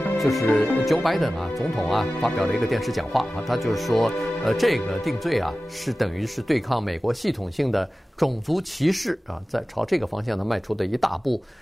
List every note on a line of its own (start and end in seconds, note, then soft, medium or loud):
0.00 0.71 D3 medium
0.00 1.33 D3 medium
0.00 0.92 E3 medium
0.00 1.33 G3 medium
0.00 1.32 E4 medium
0.00 1.33 C5 medium
0.06 1.14 G3 medium
0.27 0.69 C4 medium
0.48 1.35 D4 loud
0.70 1.35 C4 medium
1.14 1.35 E3 medium
1.35 3.06 D#3 medium
1.35 3.06 B3 medium
1.35 3.06 F#4 medium
1.35 3.06 B4 medium
3.08 6.68 E3 medium
3.08 6.68 D4 medium
3.08 6.68 G4 medium
3.08 6.68 B4 medium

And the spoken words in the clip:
就是 Joe Biden 啊总统啊发表了一个电视讲话啊，他就是说呃这个定罪啊是等于是对抗美国系统性的种族歧视啊，在朝这个方向呢迈出的一大步。